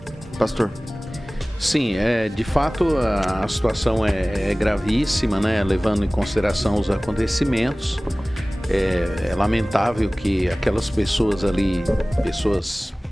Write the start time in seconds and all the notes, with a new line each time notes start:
Already playing: C3 D#3 C4 D#4 A#4 D5
0.07 cross-stick, high conga, shaker
0.22 shaker
0.32 C3 C4 D4 A#4 D5, swell, low conga, shaker
0.41 D#4
0.48 shaker
0.60 cross-stick, high conga, shaker
0.75 shaker
0.86 C3 C4 D#4 A#4 F5, shaker
1.02 shaker
1.14 high conga, shaker
1.29 cross-stick, shaker
1.41 kick, snare
2.45 F1 D#3 F3 G#3 C4 F4 C5 G5, kick, impact, shaker
2.51 G#4 D#5
2.63 shaker
2.75 A#4, cross-stick, shaker
2.89 F1, shaker
3.02 kick, shaker
3.16 shaker
3.28 G#1, shaker
3.43 G#4, cross-stick
3.55 kick, shaker
3.70 cross-stick, shaker
3.82 A#1, shaker
3.97 kick, shaker
4.09 kick, clap, shaker
4.23 shaker
4.35 G#1 F4, cross-stick, open hi-hat, shaker
4.50 shaker
4.59 F1 F3 C4 F4 G4 C5, kick, shaker
4.65 G#4 C5
4.77 shaker
4.89 F1 D#4, cross-stick, shaker
5.04 shaker
5.16 kick, shaker
5.30 shaker
5.42 F2, shaker
5.68 F3 C4 G4 G#4 D#5, kick, shaker
5.84 cross-stick, shaker
5.96 C2, shaker
6.11 kick, shaker
6.22 C#2 C#3 B3 C#4 E4 B4 D#5, kick, clap, shaker
6.37 cross-stick, shaker
6.50 C#2, open hi-hat, shaker
6.64 shaker
6.74 C2 C3 A#3 C4 D4 D#4 C5 D5, kick, shaker
6.79 A#4 D5
6.84 D#4
6.91 shaker
7.03 A#4, cross-stick, shaker
7.18 C2, shaker
7.30 kick, shaker
7.45 shaker
7.57 A#1, shaker
7.65 A#4
7.71 G4, cross-stick
7.83 kick, shaker
7.98 cross-stick, shaker
8.10 C2, shaker
8.25 kick, shaker
8.37 kick, clap, shaker
8.52 shaker
8.64 A#1 A#4, cross-stick, open hi-hat, shaker
8.79 shaker
8.88 C2 C3 C4 D4, kick, shaker
8.93 A#4 D5
8.98 D#4
9.06 shaker
9.18 C2 C5, cross-stick, shaker
9.32 shaker
9.44 kick, shaker
9.59 mid tom, shaker
9.71 C3, shaker
9.86 cross-stick, shaker
9.98 C2, kick, shaker
10.13 cross-stick, shaker
10.25 D#2, shaker
10.39 D#2, kick, mid tom, shaker
10.50 C3 C4 D#4 A#4 D5, kick, clap, shaker
10.66 C2, cross-stick, shaker
10.78 A#1, open hi-hat, shaker
10.93 C2, shaker
11.02 F1 D#3 F3 G#3 C4 F4 G4 G#4 G5, kick, shaker
11.08 G#4 D#5
11.20 shaker
11.32 C5, cross-stick, shaker
11.46 F1, shaker
11.58 kick, shaker
11.74 shaker
11.85 G#1, shaker
12.00 D#5, cross-stick
12.12 F5, kick, shaker
12.27 cross-stick, shaker
12.39 A#1 D#5, shaker
12.54 kick, shaker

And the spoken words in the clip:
pastor. Sim, é, de fato a situação é, é gravíssima, né? Levando em consideração os acontecimentos. É, é, lamentável que aquelas pessoas ali, pessoas